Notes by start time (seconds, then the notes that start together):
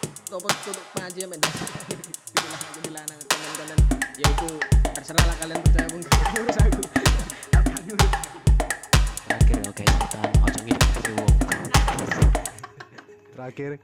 0.03 kick, closed hi-hat
0.16 closed hi-hat
0.27 closed hi-hat
0.40 closed hi-hat
0.50 kick, clap, closed hi-hat
0.63 closed hi-hat
0.74 closed hi-hat
0.97 kick, closed hi-hat
1.10 closed hi-hat
1.20 closed hi-hat
1.33 closed hi-hat
1.44 kick, clap, closed hi-hat
1.57 closed hi-hat
1.67 closed hi-hat
1.80 closed hi-hat
1.91 kick, closed hi-hat
2.04 closed hi-hat
2.14 closed hi-hat
2.27 closed hi-hat
2.38 kick, clap, closed hi-hat
2.51 closed hi-hat
2.61 closed hi-hat
2.74 closed hi-hat
2.84 kick, closed hi-hat
2.97 closed hi-hat
3.08 closed hi-hat
3.21 closed hi-hat
3.31 kick, clap, closed hi-hat
3.44 closed hi-hat
3.55 closed hi-hat
3.68 closed hi-hat
3.78 kick, closed hi-hat
3.91 closed hi-hat, percussion blips
4.02 closed hi-hat, percussion blips
4.15 closed hi-hat
4.25 kick, clap, closed hi-hat, percussion blips
4.38 closed hi-hat, percussion blips
4.49 closed hi-hat
4.62 percussion blips
4.72 kick, closed hi-hat
4.85 closed hi-hat, percussion blips
4.95 closed hi-hat
5.08 closed hi-hat
5.19 kick, clap, closed hi-hat, percussion blips
5.32 closed hi-hat
5.42 closed hi-hat
5.55 closed hi-hat, percussion blips
5.66 kick, closed hi-hat
5.79 closed hi-hat, percussion blips
5.89 closed hi-hat
6.02 closed hi-hat
6.13 kick, clap, closed hi-hat, percussion blips
6.25 closed hi-hat, percussion blips
6.36 closed hi-hat, percussion blips
6.49 percussion blips
6.59 kick, closed hi-hat
6.72 closed hi-hat, percussion blips
6.83 closed hi-hat
6.96 closed hi-hat, percussion blips
7.06 kick, clap, closed hi-hat
7.19 closed hi-hat
7.30 closed hi-hat
7.43 closed hi-hat
7.53 kick, closed hi-hat, percussion blips
7.66 closed hi-hat, percussion blips
7.77 closed hi-hat
7.90 closed hi-hat
8.00 kick, clap, closed hi-hat, percussion blips
8.13 closed hi-hat, percussion blips
8.24 closed hi-hat
8.47 kick, closed hi-hat
8.60 closed hi-hat, percussion blips
8.70 closed hi-hat, percussion blips
8.83 closed hi-hat
8.94 kick, clap, closed hi-hat
9.07 closed hi-hat
9.17 closed hi-hat
9.30 closed hi-hat, percussion blips
9.41 kick, closed hi-hat
9.54 closed hi-hat, percussion blips
9.64 closed hi-hat
9.77 closed hi-hat
9.88 kick, clap, closed hi-hat, percussion blips
10.01 closed hi-hat, percussion blips
10.11 closed hi-hat
10.24 percussion blips
10.34 kick, closed hi-hat
10.47 closed hi-hat, percussion blips
10.58 closed hi-hat
10.71 closed hi-hat, percussion blips
10.81 kick, clap, closed hi-hat
10.95 closed hi-hat
11.05 closed hi-hat, percussion blips
11.18 closed hi-hat, percussion blips
11.28 kick, closed hi-hat
11.41 closed hi-hat, percussion blips
11.52 closed hi-hat, percussion blips
11.65 closed hi-hat
11.75 kick, clap, closed hi-hat, percussion blips
11.88 closed hi-hat, percussion blips
11.99 closed hi-hat
12.11 percussion blips
12.22 kick, closed hi-hat
12.35 closed hi-hat, percussion blips
12.46 closed hi-hat